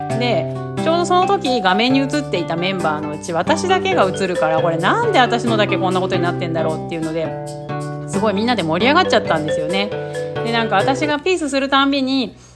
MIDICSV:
0, 0, Header, 1, 4, 480
1, 0, Start_track
1, 0, Key_signature, 1, "major"
1, 0, Tempo, 445434
1, 112, Time_signature, 12, 3, 24, 8
1, 11972, End_track
2, 0, Start_track
2, 0, Title_t, "Balafon"
2, 0, Program_c, 0, 12
2, 0, Note_on_c, 0, 78, 90
2, 104, Note_on_c, 0, 76, 83
2, 121, Note_off_c, 0, 78, 0
2, 215, Note_off_c, 0, 76, 0
2, 356, Note_on_c, 0, 76, 83
2, 803, Note_off_c, 0, 76, 0
2, 1319, Note_on_c, 0, 79, 102
2, 1567, Note_off_c, 0, 79, 0
2, 1571, Note_on_c, 0, 78, 90
2, 1797, Note_off_c, 0, 78, 0
2, 1810, Note_on_c, 0, 78, 78
2, 2254, Note_off_c, 0, 78, 0
2, 3976, Note_on_c, 0, 67, 82
2, 4220, Note_off_c, 0, 67, 0
2, 4222, Note_on_c, 0, 71, 91
2, 4462, Note_on_c, 0, 69, 81
2, 4463, Note_off_c, 0, 71, 0
2, 4690, Note_on_c, 0, 72, 91
2, 4704, Note_off_c, 0, 69, 0
2, 4843, Note_off_c, 0, 72, 0
2, 4856, Note_on_c, 0, 72, 73
2, 4931, Note_off_c, 0, 72, 0
2, 4941, Note_on_c, 0, 71, 95
2, 5383, Note_off_c, 0, 71, 0
2, 5425, Note_on_c, 0, 69, 93
2, 5665, Note_on_c, 0, 66, 76
2, 5666, Note_off_c, 0, 69, 0
2, 5902, Note_on_c, 0, 64, 83
2, 5905, Note_off_c, 0, 66, 0
2, 6118, Note_off_c, 0, 64, 0
2, 6130, Note_on_c, 0, 64, 83
2, 6374, Note_on_c, 0, 66, 82
2, 6379, Note_off_c, 0, 64, 0
2, 6482, Note_off_c, 0, 66, 0
2, 6611, Note_on_c, 0, 64, 73
2, 7528, Note_off_c, 0, 64, 0
2, 9751, Note_on_c, 0, 71, 91
2, 9984, Note_off_c, 0, 71, 0
2, 9991, Note_on_c, 0, 74, 92
2, 10093, Note_off_c, 0, 74, 0
2, 10220, Note_on_c, 0, 72, 94
2, 10452, Note_on_c, 0, 71, 81
2, 10458, Note_off_c, 0, 72, 0
2, 10687, Note_on_c, 0, 69, 87
2, 10693, Note_off_c, 0, 71, 0
2, 10931, Note_off_c, 0, 69, 0
2, 10935, Note_on_c, 0, 71, 71
2, 11150, Note_off_c, 0, 71, 0
2, 11168, Note_on_c, 0, 69, 90
2, 11397, Note_off_c, 0, 69, 0
2, 11410, Note_on_c, 0, 69, 83
2, 11649, Note_on_c, 0, 71, 84
2, 11650, Note_off_c, 0, 69, 0
2, 11881, Note_on_c, 0, 69, 88
2, 11889, Note_off_c, 0, 71, 0
2, 11972, Note_off_c, 0, 69, 0
2, 11972, End_track
3, 0, Start_track
3, 0, Title_t, "Kora"
3, 0, Program_c, 1, 46
3, 0, Note_on_c, 1, 50, 82
3, 0, Note_on_c, 1, 62, 70
3, 0, Note_on_c, 1, 67, 62
3, 0, Note_on_c, 1, 69, 71
3, 0, Note_on_c, 1, 74, 62
3, 106, Note_on_c, 1, 48, 92
3, 166, Note_off_c, 1, 50, 0
3, 560, Note_off_c, 1, 69, 0
3, 576, Note_off_c, 1, 74, 0
3, 595, Note_on_c, 1, 66, 56
3, 660, Note_off_c, 1, 67, 0
3, 832, Note_on_c, 1, 55, 87
3, 835, Note_on_c, 1, 64, 67
3, 1321, Note_on_c, 1, 60, 65
3, 1433, Note_off_c, 1, 62, 0
3, 1613, Note_off_c, 1, 48, 0
3, 1613, Note_off_c, 1, 55, 0
3, 2047, Note_on_c, 1, 50, 81
3, 2049, Note_on_c, 1, 69, 64
3, 2171, Note_off_c, 1, 66, 0
3, 2294, Note_on_c, 1, 74, 63
3, 2524, Note_off_c, 1, 64, 0
3, 2535, Note_on_c, 1, 62, 79
3, 2776, Note_on_c, 1, 67, 60
3, 3016, Note_on_c, 1, 43, 73
3, 3019, Note_on_c, 1, 71, 70
3, 3059, Note_off_c, 1, 50, 0
3, 3084, Note_off_c, 1, 60, 0
3, 3258, Note_off_c, 1, 69, 0
3, 3263, Note_on_c, 1, 69, 69
3, 3488, Note_off_c, 1, 74, 0
3, 3724, Note_off_c, 1, 43, 0
3, 3736, Note_on_c, 1, 43, 80
3, 3737, Note_on_c, 1, 74, 66
3, 4218, Note_on_c, 1, 50, 69
3, 4298, Note_off_c, 1, 67, 0
3, 4344, Note_off_c, 1, 71, 0
3, 4345, Note_off_c, 1, 62, 0
3, 4503, Note_off_c, 1, 43, 0
3, 4504, Note_off_c, 1, 50, 0
3, 4683, Note_off_c, 1, 69, 0
3, 4690, Note_on_c, 1, 64, 61
3, 4931, Note_off_c, 1, 74, 0
3, 4932, Note_on_c, 1, 50, 79
3, 5404, Note_off_c, 1, 50, 0
3, 5416, Note_on_c, 1, 50, 70
3, 5416, Note_on_c, 1, 66, 61
3, 5888, Note_off_c, 1, 64, 0
3, 5892, Note_on_c, 1, 48, 80
3, 5892, Note_on_c, 1, 64, 67
3, 5946, Note_off_c, 1, 50, 0
3, 6131, Note_on_c, 1, 62, 58
3, 6595, Note_off_c, 1, 48, 0
3, 6607, Note_on_c, 1, 48, 84
3, 6612, Note_on_c, 1, 67, 69
3, 6677, Note_off_c, 1, 66, 0
3, 7091, Note_on_c, 1, 55, 68
3, 7386, Note_off_c, 1, 48, 0
3, 7386, Note_off_c, 1, 55, 0
3, 7563, Note_off_c, 1, 64, 0
3, 7568, Note_on_c, 1, 64, 67
3, 7812, Note_on_c, 1, 50, 77
3, 7941, Note_off_c, 1, 62, 0
3, 8134, Note_off_c, 1, 67, 0
3, 8272, Note_off_c, 1, 50, 0
3, 8284, Note_on_c, 1, 50, 68
3, 8291, Note_on_c, 1, 66, 66
3, 8764, Note_on_c, 1, 43, 80
3, 8766, Note_on_c, 1, 71, 78
3, 8823, Note_off_c, 1, 50, 0
3, 9010, Note_on_c, 1, 69, 66
3, 9256, Note_off_c, 1, 64, 0
3, 9472, Note_off_c, 1, 43, 0
3, 9484, Note_on_c, 1, 43, 82
3, 9485, Note_on_c, 1, 74, 69
3, 9548, Note_off_c, 1, 66, 0
3, 9965, Note_on_c, 1, 50, 67
3, 10090, Note_off_c, 1, 71, 0
3, 10258, Note_off_c, 1, 43, 0
3, 10258, Note_off_c, 1, 50, 0
3, 10430, Note_off_c, 1, 69, 0
3, 10442, Note_on_c, 1, 64, 62
3, 10679, Note_off_c, 1, 74, 0
3, 10685, Note_on_c, 1, 50, 76
3, 11147, Note_off_c, 1, 50, 0
3, 11159, Note_on_c, 1, 50, 82
3, 11162, Note_on_c, 1, 66, 58
3, 11637, Note_off_c, 1, 64, 0
3, 11641, Note_on_c, 1, 48, 79
3, 11642, Note_on_c, 1, 64, 73
3, 11691, Note_off_c, 1, 50, 0
3, 11879, Note_on_c, 1, 62, 61
3, 11972, Note_off_c, 1, 48, 0
3, 11972, Note_off_c, 1, 62, 0
3, 11972, Note_off_c, 1, 64, 0
3, 11972, Note_off_c, 1, 66, 0
3, 11972, End_track
4, 0, Start_track
4, 0, Title_t, "Drums"
4, 117, Note_on_c, 9, 82, 55
4, 225, Note_off_c, 9, 82, 0
4, 232, Note_on_c, 9, 82, 17
4, 339, Note_off_c, 9, 82, 0
4, 593, Note_on_c, 9, 82, 18
4, 701, Note_off_c, 9, 82, 0
4, 840, Note_on_c, 9, 82, 60
4, 948, Note_off_c, 9, 82, 0
4, 963, Note_on_c, 9, 82, 16
4, 1071, Note_off_c, 9, 82, 0
4, 1084, Note_on_c, 9, 82, 19
4, 1192, Note_off_c, 9, 82, 0
4, 1562, Note_on_c, 9, 82, 61
4, 1670, Note_off_c, 9, 82, 0
4, 1809, Note_on_c, 9, 82, 20
4, 1917, Note_off_c, 9, 82, 0
4, 2287, Note_on_c, 9, 82, 66
4, 2395, Note_off_c, 9, 82, 0
4, 2407, Note_on_c, 9, 82, 21
4, 2514, Note_off_c, 9, 82, 0
4, 3012, Note_on_c, 9, 82, 62
4, 3120, Note_off_c, 9, 82, 0
4, 3373, Note_on_c, 9, 82, 20
4, 3481, Note_off_c, 9, 82, 0
4, 3493, Note_on_c, 9, 82, 63
4, 3601, Note_off_c, 9, 82, 0
4, 3852, Note_on_c, 9, 82, 41
4, 3960, Note_off_c, 9, 82, 0
4, 4334, Note_on_c, 9, 82, 50
4, 4442, Note_off_c, 9, 82, 0
4, 4576, Note_on_c, 9, 82, 19
4, 4683, Note_off_c, 9, 82, 0
4, 4687, Note_on_c, 9, 82, 65
4, 4794, Note_off_c, 9, 82, 0
4, 5167, Note_on_c, 9, 82, 53
4, 5275, Note_off_c, 9, 82, 0
4, 5531, Note_on_c, 9, 82, 43
4, 5639, Note_off_c, 9, 82, 0
4, 5890, Note_on_c, 9, 82, 61
4, 5997, Note_off_c, 9, 82, 0
4, 6371, Note_on_c, 9, 82, 68
4, 6479, Note_off_c, 9, 82, 0
4, 6736, Note_on_c, 9, 82, 41
4, 6843, Note_off_c, 9, 82, 0
4, 7211, Note_on_c, 9, 82, 52
4, 7319, Note_off_c, 9, 82, 0
4, 7457, Note_on_c, 9, 82, 20
4, 7564, Note_off_c, 9, 82, 0
4, 7573, Note_on_c, 9, 82, 66
4, 7681, Note_off_c, 9, 82, 0
4, 8049, Note_on_c, 9, 82, 59
4, 8157, Note_off_c, 9, 82, 0
4, 8413, Note_on_c, 9, 82, 55
4, 8521, Note_off_c, 9, 82, 0
4, 8769, Note_on_c, 9, 82, 69
4, 8877, Note_off_c, 9, 82, 0
4, 9128, Note_on_c, 9, 82, 18
4, 9236, Note_off_c, 9, 82, 0
4, 9252, Note_on_c, 9, 82, 55
4, 9360, Note_off_c, 9, 82, 0
4, 10084, Note_on_c, 9, 82, 50
4, 10192, Note_off_c, 9, 82, 0
4, 10329, Note_on_c, 9, 82, 19
4, 10437, Note_off_c, 9, 82, 0
4, 10451, Note_on_c, 9, 82, 66
4, 10558, Note_off_c, 9, 82, 0
4, 10926, Note_on_c, 9, 82, 51
4, 11034, Note_off_c, 9, 82, 0
4, 11277, Note_on_c, 9, 82, 43
4, 11385, Note_off_c, 9, 82, 0
4, 11635, Note_on_c, 9, 82, 64
4, 11742, Note_off_c, 9, 82, 0
4, 11879, Note_on_c, 9, 82, 19
4, 11972, Note_off_c, 9, 82, 0
4, 11972, End_track
0, 0, End_of_file